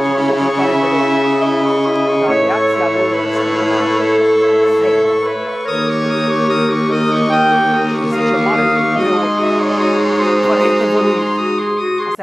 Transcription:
Already playing: baritone saxophone C#3, clarinet G#4, alto saxophone C#5, soprano saxophone C#6
0.16 clarinet E4, soprano saxophone E5
0.39 clarinet G#4, soprano saxophone C#6
0.59 clarinet E4, alto saxophone E5, soprano saxophone E5
0.81 clarinet G#4, soprano saxophone C#6
1.01 clarinet E4, soprano saxophone E5
1.23 clarinet G#4, soprano saxophone C#6
1.42 clarinet E4, alto saxophone D#5, soprano saxophone E5
1.64 clarinet G#4, soprano saxophone C#6
1.86 clarinet E4, soprano saxophone E5
2.07 clarinet G#4, soprano saxophone C#6
2.28 baritone saxophone A2, alto saxophone C#5, clarinet C#5, soprano saxophone E5
2.51 clarinet A4, soprano saxophone C#6
2.74 clarinet C#5, soprano saxophone E5
2.94 clarinet A4, soprano saxophone C#6
3.13 alto saxophone B4, clarinet C#5
3.18 soprano saxophone E5
3.35 clarinet A4, soprano saxophone C#6
3.56 clarinet C#5, soprano saxophone E5
3.77 clarinet A4, soprano saxophone C#6
3.97 alto saxophone A4, clarinet C#5, soprano saxophone E5
4.19 clarinet A4, soprano saxophone C#6
4.40 clarinet C#5
4.44 soprano saxophone E5
4.62 clarinet A4, soprano saxophone C#6
4.82 clarinet C#5, soprano saxophone E5
5.03 clarinet A4, soprano saxophone C#6
5.23 alto saxophone B4, clarinet C#5
5.27 soprano saxophone E5
5.44 clarinet A4
5.48 soprano saxophone C#6
5.63 baritone saxophone D#2, clarinet A#4, alto saxophone C#5
5.68 soprano saxophone D#6
5.85 clarinet G4
5.89 soprano saxophone C#6
6.06 clarinet A#4, soprano saxophone D#6
6.28 clarinet G4, soprano saxophone C#6
6.49 clarinet A#4, soprano saxophone D#6
6.69 clarinet G4, soprano saxophone C#6
6.89 clarinet A#4, alto saxophone D#5, soprano saxophone D#6
7.10 clarinet G4, soprano saxophone C#6
7.30 clarinet A#4, alto saxophone G5, soprano saxophone D#6
7.52 clarinet G4, soprano saxophone C#6
7.73 clarinet A#4, soprano saxophone D#6
7.92 clarinet G4, soprano saxophone C#6
8.12 clarinet A#4, alto saxophone F5, soprano saxophone D#6
8.35 clarinet G4, soprano saxophone C#6
8.54 clarinet A#4, soprano saxophone D#6
8.76 clarinet G4, soprano saxophone C#6
8.96 baritone saxophone G#2, clarinet F#4, alto saxophone D#5, soprano saxophone D#6
9.18 clarinet G#4, soprano saxophone C6
9.39 clarinet F#4, soprano saxophone D#6
9.43 alto saxophone E5
9.51 alto saxophone D#5
9.59 clarinet G#4, alto saxophone C#5, soprano saxophone C6
9.69 alto saxophone D#5
9.78 clarinet F#4, alto saxophone C#5, soprano saxophone D#6
9.99 clarinet G#4, soprano saxophone C6
10.19 clarinet F#4, alto saxophone C5, soprano saxophone D#6
10.38 clarinet G#4, soprano saxophone C6
10.59 clarinet F#4, soprano saxophone D#6
10.78 clarinet G#4, soprano saxophone C6
10.98 clarinet F#4, soprano saxophone D#6
11.18 clarinet G#4, soprano saxophone C6
11.38 clarinet F#4, soprano saxophone D#6
11.59 clarinet G#4, soprano saxophone C6
11.78 clarinet F#4, soprano saxophone D#6
11.99 clarinet G#4, soprano saxophone C6

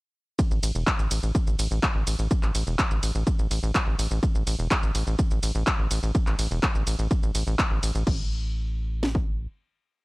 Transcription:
0.39 kick, ride, shaker
0.51 analog synth bass A1, shaker
0.63 analog synth bass A1, open hi-hat, ride, shaker
0.75 analog synth bass E1, shaker
0.87 kick, clap, ride, shaker
0.99 analog synth bass A1, shaker
1.11 analog synth bass A1, open hi-hat, ride, shaker
1.23 analog synth bass A1, shaker
1.35 kick, ride, shaker
1.47 analog synth bass A1, shaker
1.59 analog synth bass A1, open hi-hat, ride, shaker
1.71 analog synth bass A1, shaker
1.83 kick, clap, ride, shaker
1.95 analog synth bass A1
2.07 analog synth bass A1, open hi-hat, ride, shaker
2.19 analog synth bass A1, shaker
2.31 kick, ride, shaker
2.43 analog synth bass A1, clap, shaker
2.55 analog synth bass A1, open hi-hat, ride, shaker
2.67 analog synth bass E1, shaker
2.79 kick, clap, ride, shaker
2.91 analog synth bass A1, shaker
3.03 analog synth bass A1, open hi-hat, ride, shaker
3.15 analog synth bass A1, shaker
3.27 kick, ride, shaker
3.39 analog synth bass A1, shaker
3.51 analog synth bass A1, open hi-hat, ride, shaker
3.63 analog synth bass A1, shaker
3.75 kick, clap, ride, shaker
3.87 analog synth bass A1
3.99 analog synth bass A1, open hi-hat, ride, shaker
4.11 analog synth bass A1, shaker
4.23 kick, ride, shaker
4.35 analog synth bass A1, shaker
4.47 analog synth bass A1, open hi-hat, ride, shaker
4.59 analog synth bass E1, shaker
4.71 kick, clap, ride, shaker
4.83 analog synth bass A1, shaker
4.95 analog synth bass A1, open hi-hat, ride, shaker
5.07 analog synth bass A1, shaker
5.19 kick, ride, shaker
5.31 analog synth bass A1, shaker
5.43 analog synth bass A1, open hi-hat, ride, shaker
5.55 analog synth bass A1, shaker
5.67 kick, clap, ride, shaker
5.79 analog synth bass A1
5.91 analog synth bass A1, open hi-hat, ride, shaker
6.03 analog synth bass A1, shaker
6.15 kick, ride, shaker
6.27 analog synth bass A1, clap, shaker
6.39 analog synth bass A1, open hi-hat, ride, shaker
6.51 analog synth bass E1, shaker
6.63 kick, clap, ride, shaker
6.75 analog synth bass A1, shaker
6.87 analog synth bass A1, open hi-hat, ride, shaker
6.99 analog synth bass A1, shaker
7.11 kick, ride, shaker
7.23 analog synth bass A1, shaker
7.35 analog synth bass A1, open hi-hat, ride, shaker
7.47 analog synth bass A1, shaker
7.59 kick, clap, ride, shaker
7.71 analog synth bass A1
7.83 analog synth bass A1, open hi-hat, ride, shaker
7.95 analog synth bass A1, shaker
8.07 analog synth bass A1, kick, crash
9.03 snare
9.15 kick

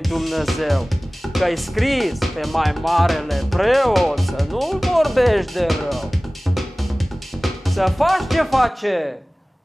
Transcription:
0.05 kick, closed hi-hat, crash
0.15 analog synth bass F#1, cross-stick, closed hi-hat
0.26 open hi-hat
0.37 analog synth bass F#1, closed hi-hat
0.48 kick, cross-stick, snare, closed hi-hat
0.59 closed hi-hat
0.70 analog synth bass F#2, cross-stick, open hi-hat
0.81 analog synth bass F#1, closed hi-hat
0.92 kick, cross-stick, closed hi-hat
1.02 analog synth bass F#1, closed hi-hat
1.13 open hi-hat
1.24 analog synth bass F#1, cross-stick, closed hi-hat
1.35 kick, snare, closed hi-hat
1.46 cross-stick
1.57 analog synth bass E1, open hi-hat
1.68 analog synth bass E1, cross-stick, closed hi-hat
1.78 kick, closed hi-hat
1.89 analog synth bass F#1, closed hi-hat
2.00 cross-stick, open hi-hat
2.11 analog synth bass F#1, closed hi-hat
2.22 kick, cross-stick, snare, closed hi-hat
2.33 closed hi-hat
2.44 analog synth bass F#1, open hi-hat
2.55 analog synth bass F#1, closed hi-hat
2.65 kick, closed hi-hat
2.76 analog synth bass F#1, cross-stick, closed hi-hat
2.87 open hi-hat
2.98 analog synth bass F#2, cross-stick, closed hi-hat
3.09 kick, snare, closed hi-hat
3.20 cross-stick
3.31 analog synth bass C#2, open hi-hat
3.42 analog synth bass C#2, closed hi-hat
3.52 kick, cross-stick, closed hi-hat
3.63 analog synth bass F#1, closed hi-hat
3.74 cross-stick, open hi-hat
3.85 analog synth bass F#1, closed hi-hat
3.96 kick, cross-stick, snare, closed hi-hat
4.07 closed hi-hat
4.18 analog synth bass F#2, open hi-hat
4.28 analog synth bass F#1, cross-stick, closed hi-hat
4.39 kick, closed hi-hat
4.50 analog synth bass F#1, cross-stick, closed hi-hat
4.61 open hi-hat
4.72 analog synth bass F#1, cross-stick, closed hi-hat
4.83 kick, snare, closed hi-hat
5.05 analog synth bass E1, cross-stick, open hi-hat
5.15 analog synth bass E1, closed hi-hat
5.26 kick, cross-stick, closed hi-hat
5.37 analog synth bass F#1, closed hi-hat
5.48 cross-stick, open hi-hat
5.59 analog synth bass F#1, closed hi-hat
5.70 kick, snare, closed hi-hat
5.81 cross-stick, closed hi-hat
5.92 analog synth bass F#1, open hi-hat
6.02 analog synth bass F#1, cross-stick, closed hi-hat
6.13 kick, closed hi-hat
6.24 analog synth bass F#1, cross-stick, closed hi-hat
6.35 open hi-hat
6.46 analog synth bass F#2, closed hi-hat
6.57 kick, cross-stick, snare, closed hi-hat
6.79 analog synth bass C#2, cross-stick, open hi-hat
6.89 analog synth bass C#2, closed hi-hat
7.00 kick, closed hi-hat, ride
7.11 analog synth bass F#1, cross-stick, closed hi-hat
7.22 open hi-hat, ride
7.33 analog synth bass F#1, closed hi-hat
7.44 kick, cross-stick, snare, closed hi-hat, ride
7.55 closed hi-hat
7.65 analog synth bass F#2, cross-stick, open hi-hat, ride
7.76 analog synth bass F#1, closed hi-hat
7.87 kick, cross-stick, closed hi-hat, ride
7.98 analog synth bass F#1, closed hi-hat
8.09 open hi-hat, ride
8.20 analog synth bass F#1, cross-stick, closed hi-hat
8.31 kick, snare, closed hi-hat, ride
8.42 cross-stick
8.52 analog synth bass E1, open hi-hat, ride
8.63 analog synth bass E1, cross-stick, closed hi-hat

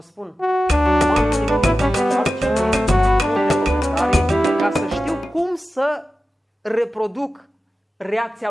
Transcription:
0.40 trombone F#4
0.69 upright bass D2, trombone D4, high bongo, high conga, high timbale, claves, maracas
0.86 grand piano F#3 F#4, high bongo, high conga
1.01 high bongo, high conga, high timbale, low timbale, maracas
1.16 upright bass A1, grand piano A3 A4, high timbale, claves, maracas
1.32 trombone C#4, high bongo, high conga, maracas
1.48 grand piano B3 B4, trombone D4, high bongo, high conga, high timbale
1.63 upright bass A1, trombone E4, high bongo, low bongo, high conga, high timbale, low timbale, claves, maracas
1.79 grand piano G3 G4, trombone C#4, high bongo, high conga, high timbale, maracas
1.94 grand piano G3 G4, trombone B3, high bongo, high timbale, maracas
2.10 grand piano C4 C5, high bongo, high conga, maracas
2.25 high bongo, high conga, high timbale, low timbale, claves, maracas
2.41 upright bass D2, trombone A3, grand piano C4 C5, high conga, high timbale, maracas
2.56 grand piano F#3 F#4, high bongo, high conga, maracas
2.72 upright bass A1, grand piano C4 C5, high bongo, high conga, high timbale, claves, maracas
2.88 upright bass G1, grand piano F#3 F#4, trombone F#4, high bongo, low bongo, high conga, high timbale, low timbale, maracas
3.03 grand piano B3 B4, high bongo, high conga, maracas
3.19 trombone D4, high bongo, high conga, high timbale, claves, maracas
3.35 grand piano G3 G4, high bongo, high conga
3.50 high bongo, high conga, high timbale, low timbale, maracas
3.66 upright bass D2, grand piano B3 B4, high timbale, claves, maracas
3.82 trombone C#4, high bongo, high conga, maracas
3.97 trombone B3, grand piano D4 D5, high bongo, high conga, high timbale, maracas
4.13 upright bass E2, high bongo, low bongo, high conga, high timbale, low timbale, claves, maracas
4.29 grand piano G3 G4, trombone E4, high bongo, high conga, high timbale, maracas
4.44 grand piano G3 G4, high bongo, high conga, high timbale, maracas
4.60 grand piano B3 B4, high bongo, high conga, high timbale
4.75 trombone D4, high bongo, high conga, high timbale, claves, maracas
4.91 upright bass A1, trombone C#4, grand piano F4 F5, high bongo, high conga, low timbale, maracas
5.07 grand piano G3 G4, high bongo, high conga, maracas
5.23 grand piano F4 F5, low bongo, high conga, claves
5.38 upright bass A1, grand piano G3 G4, low bongo, high conga, low timbale, maracas
5.54 grand piano C#4 C#5, low bongo, high conga, low timbale, maracas

